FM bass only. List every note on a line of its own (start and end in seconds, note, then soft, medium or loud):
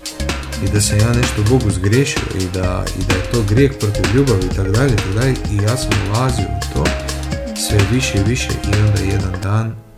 0.20 0.61 C#2 medium
0.67 0.74 C#2 loud
0.76 1.08 C#2 loud
1.14 1.78 C#2 loud
2.17 2.27 G#1 loud
2.63 2.95 F1 loud
3.01 3.65 F1 loud
3.95 4.36 F1 medium
4.42 4.48 F1 loud
4.51 4.83 F1 loud
4.89 5.53 F1 loud
5.82 6.11 F1 medium
6.29 6.36 C#2 loud
6.39 6.70 C#2 loud
6.76 7.40 C#2 loud
7.70 8.11 C#2 medium
8.17 8.23 C#2 loud
8.26 8.58 C#2 loud
8.64 9.28 C#2 loud